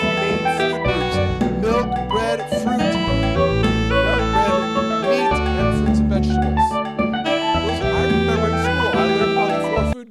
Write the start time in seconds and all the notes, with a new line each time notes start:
Already playing: E2 G3 B3 A4
0.02 E3 E5, high conga
0.17 low agogo
0.30 G3, muted clean electric guitar stroke, high conga
0.45 G5
0.58 B3 G4 E5, muted conga, low agogo
0.73 B5
0.84 B1 B2 D5, muted conga
0.88 F#4
1.01 low agogo
1.12 F#2 D3 D5, muted conga
1.29 B1
1.40 B3, high conga, low agogo
1.68 D4 D5, high conga
1.83 F#5
1.96 B3, muted conga, low agogo
2.11 B5
2.23 D3 D5
2.40 low agogo
2.52 B3 D5, high conga
2.66 F#5, high conga
2.79 D4 E4 D5, low conga, low agogo
2.94 B5, low conga
3.07 A1 E3 A3 C#4, muted nylon-string guitar stroke, muted clean electric guitar stroke, muted conga
3.23 low agogo
3.35 E2 E3 G4 C#5, muted conga
3.50 A1
3.63 A4, high conga, low agogo
3.91 C#4 B4 C#5
4.06 E5
4.19 A3 A4, muted conga, low agogo
4.33 A5
4.47 E3 C#5, high conga
4.62 low agogo
4.75 A3 C#5, high conga
4.91 E5
5.03 C#4 G4 C#5, muted conga, low agogo
5.18 A5
5.31 D2 D3 A3 D4 F#4 D5, muted conga
5.46 low agogo
5.59 A1 A3 D5, muted conga
5.74 D2
5.86 D4, high conga, low agogo
6.15 F#4, high conga
6.30 F#5
6.42 D4, muted conga, low agogo
6.57 A5
6.71 A3 D5
6.85 low agogo
6.99 D4 D5, high conga
7.14 F#5
7.25 D4 E4 D5, muted conga, low agogo
7.42 A5
7.54 E2 E5, muted conga
7.69 low agogo
7.81 B1 E3 G4 E5, muted conga
7.97 E2
8.09 G3, high conga, low agogo
8.37 B3 A4 E5
8.53 G5
8.65 G3 B4, muted conga, low agogo
8.80 B5
8.93 E3 G4 E5, high conga
9.09 low agogo
9.21 G3 E5, high conga
9.37 G5
9.49 B3 D4 E5, muted conga, low agogo
9.64 B5
9.76 D2 D3 E5, muted conga